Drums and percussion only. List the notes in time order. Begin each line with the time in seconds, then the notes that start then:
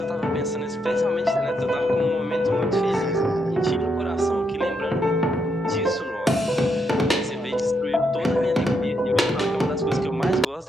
6.27 kick, crash
6.58 kick
6.89 kick
7.00 kick
7.10 snare
8.25 kick
8.56 kick
8.67 kick
9.19 snare
9.29 kick
9.39 snare
9.60 kick
9.92 kick
10.23 kick
10.33 kick